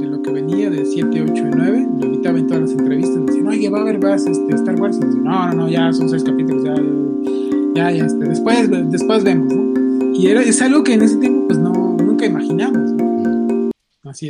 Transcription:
0.00 0.13 D4 medium
0.27 0.45 G4 medium
0.52 0.70 D4 medium
0.78 0.95 G4 medium
1.02 1.20 A#3 medium
1.28 1.45 F4 medium
1.52 1.87 C4 medium
2.02 2.20 G4 medium
2.28 2.45 C4 medium
2.54 2.71 G4 medium
2.79 2.96 C4 medium
3.03 3.20 G4 medium
3.28 3.62 D4 medium
3.77 3.94 G4 medium
4.02 4.19 D4 medium
4.27 4.44 G4 medium
4.52 4.69 A#3 medium
4.77 4.95 F4 medium
5.02 5.37 C4 medium
5.52 5.69 G4 medium
5.77 5.94 C4 medium
6.01 6.19 G4 medium
6.26 6.43 C4 medium
6.51 6.69 G4 medium
6.76 7.11 D4 medium
7.27 7.44 G4 medium
7.52 7.69 D4 medium
7.76 7.93 G4 medium
8.00 8.18 A#3 medium
8.25 8.43 F4 medium
8.50 8.86 C4 medium
9.01 9.18 G4 medium
9.26 9.43 C4 medium
9.50 9.68 G4 medium
9.76 9.93 C4 medium
10.01 10.18 G4 medium
10.26 10.61 D4 medium
10.76 10.93 G4 medium
11.00 11.18 D4 medium
11.25 11.43 G4 medium
11.50 11.67 A#3 medium
11.75 11.92 F4 medium
11.99 12.35 D4 medium
12.50 12.67 G4 medium
12.74 12.92 A#3 medium
12.99 13.17 F4 medium
13.25 13.42 A#3 medium
13.49 13.67 G4 medium

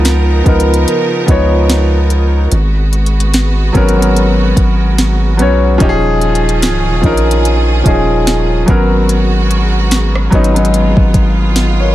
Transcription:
0.00 0.42 C#2 loud
0.00 2.48 C#3 medium
0.00 0.44 F3 loud
0.00 0.46 B3 loud
0.00 2.48 B3 medium
0.00 0.47 D#4 loud
0.00 2.48 D#4 medium
0.00 2.48 F4 medium
0.00 0.48 A#4 loud
0.00 2.48 A#4 medium
0.05 snare loud
0.05 closed hi-hat medium
0.44 0.86 C#2 loud
0.44 1.03 F3 medium
0.44 1.04 B3 medium
0.44 1.05 D#4 medium
0.44 kick loud
0.44 closed hi-hat soft
0.48 1.05 A#4 loud
0.60 closed hi-hat medium
0.74 closed hi-hat medium
0.88 closed hi-hat medium
1.26 2.48 C#2 loud
1.26 2.41 F3 medium
1.26 2.42 B3 medium
1.26 2.42 D#4 medium
1.26 kick medium
1.26 closed hi-hat medium
1.31 2.43 C#5 medium
1.70 snare loud
1.70 closed hi-hat medium
2.10 closed hi-hat medium
2.52 3.71 G#1 loud
2.52 5.77 G#3 medium
2.52 5.77 B3 medium
2.52 5.77 F#4 medium
2.52 closed hi-hat medium
2.93 closed hi-hat soft
3.06 closed hi-hat soft
3.20 closed hi-hat medium
3.34 snare loud
3.34 closed hi-hat medium
3.73 4.54 G#1 loud
3.73 3.90 F#3 medium
3.73 3.91 B3 medium
3.73 3.91 C#4 medium
3.73 kick medium
3.73 closed hi-hat soft
3.77 3.92 A#4 loud
3.89 closed hi-hat medium
3.96 4.93 F#3 medium
3.96 4.93 B3 medium
3.96 4.94 C#4 medium
4.01 4.95 A#4 medium
4.01 closed hi-hat medium
4.17 closed hi-hat medium
4.57 5.41 G#1 loud
4.57 kick medium
4.57 closed hi-hat medium
4.98 snare loud
4.98 closed hi-hat medium
5.37 5.78 B1 loud
5.37 5.68 F#3 medium
5.37 5.69 B3 medium
5.37 5.70 C#4 medium
5.37 closed hi-hat medium
5.42 5.70 C#5 loud
5.78 6.65 D#1 loud
5.78 8.65 D#3 medium
5.78 6.63 F3 loud
5.78 6.64 C#4 loud
5.78 8.65 C#4 medium
5.78 6.65 D#4 loud
5.78 8.65 F4 medium
5.78 8.65 G#4 medium
5.78 kick loud
5.78 closed hi-hat medium
5.83 5.89 G4 loud
5.89 6.69 G#4 loud
6.21 closed hi-hat soft
6.35 closed hi-hat soft
6.49 closed hi-hat medium
6.62 6.88 C#1 loud
6.62 snare loud
6.62 closed hi-hat medium
6.87 7.03 D#1 loud
7.01 7.82 A#1 loud
7.01 7.61 F3 medium
7.01 7.62 C#4 medium
7.01 7.62 D#4 medium
7.01 kick loud
7.01 closed hi-hat soft
7.06 7.63 A#4 loud
7.17 closed hi-hat medium
7.31 closed hi-hat medium
7.45 closed hi-hat medium
7.83 8.65 D#1 medium
7.83 8.67 F3 medium
7.83 8.67 C#4 medium
7.83 8.68 D#4 medium
7.83 kick medium
7.83 closed hi-hat medium
7.88 8.69 G#4 medium
8.27 snare loud
8.27 closed hi-hat medium
8.66 10.29 G#1 medium
8.66 10.00 F#3 medium
8.66 11.94 G#3 medium
8.66 10.00 B3 medium
8.66 11.94 B3 medium
8.66 10.01 C#4 medium
8.66 10.31 F#4 medium
8.66 kick loud
8.66 closed hi-hat medium
8.70 10.02 A#4 loud
9.09 closed hi-hat medium
9.51 closed hi-hat medium
9.91 snare loud
9.91 closed hi-hat medium
10.15 cross-stick medium
10.30 10.95 G#1 loud
10.30 10.48 F#3 medium
10.30 10.48 B3 medium
10.30 10.49 C#4 medium
10.30 11.94 F4 medium
10.30 kick loud
10.30 closed hi-hat medium
10.35 10.50 D#4 medium
10.44 closed hi-hat medium
10.54 11.50 F#3 medium
10.54 11.51 B3 medium
10.54 11.52 C#4 medium
10.54 closed hi-hat medium
10.58 11.53 D#4 medium
10.65 closed hi-hat medium
10.74 closed hi-hat medium
10.97 11.14 G#1 loud
10.97 kick loud
11.14 11.94 G#1 loud
11.14 kick loud
11.14 closed hi-hat medium
11.56 snare loud
11.56 closed hi-hat medium
11.80 11.94 A#4 medium
11.80 11.94 C#5 medium

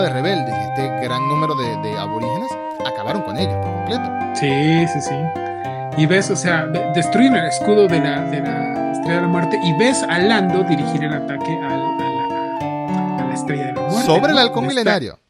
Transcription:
0.00 1.03 C3 medium
0.00 0.11 D#4 medium
0.00 0.39 C5 medium
0.00 1.06 G5 medium
0.24 0.67 D#4 soft
0.52 0.95 C5 soft
0.79 1.24 D#4 medium
1.07 1.52 D#3 soft
1.07 1.65 C6 medium
1.36 1.80 C4 soft
1.64 2.09 D#3 soft
1.64 2.79 A#5 medium
1.92 2.37 D#4 soft
2.22 2.66 C5 medium
2.50 2.94 D#4 soft
2.77 3.23 C5 medium
2.77 3.35 A5 medium
3.08 3.35 D#4 medium
3.33 6.47 G5 medium
3.38 5.58 G2 medium
3.65 4.08 F3 soft
3.94 4.36 B3 medium
4.21 4.49 F4 soft
4.50 4.93 B4 medium
4.78 5.22 F4 soft
5.06 5.50 B4 soft
5.35 5.62 F4 medium
5.64 7.85 C3 medium
5.92 6.36 D#3 soft
6.21 6.64 C4 soft
6.48 6.92 D#4 medium
6.72 7.20 C5 medium
6.72 7.87 F5 medium
7.04 7.48 D#4 soft
7.31 7.76 C5 medium
7.61 7.88 D#4 medium
7.85 10.16 C#3 medium
7.85 8.45 E5 medium
8.17 8.62 E3 soft
8.44 8.91 A#3 medium
8.44 8.76 F#5 medium
8.74 9.20 E4 medium
8.74 9.04 G5 medium
9.03 9.50 A#4 soft
9.03 10.21 A5 medium
9.33 9.78 E4 soft
9.63 10.08 A#4 soft
9.92 10.38 E4 medium
10.19 12.54 C#3 medium
10.19 11.06 G5 medium
10.49 10.97 E3 medium
10.81 11.28 A#3 soft
11.12 11.58 E4 soft
11.37 11.87 A#4 medium
11.37 12.58 A#5 medium
11.70 12.16 E4 soft
11.99 12.45 A#4 medium
12.30 12.58 E4 medium
12.57 14.71 D3 medium
12.57 13.48 A5 medium
12.88 13.35 F#3 soft
13.18 13.64 C4 medium
13.46 13.93 F#4 soft
13.46 13.78 F#5 medium
13.76 14.22 C5 soft
13.76 14.64 G5 medium
14.06 14.51 F#4 medium
14.34 14.71 C5 soft
14.61 14.71 F#4 soft

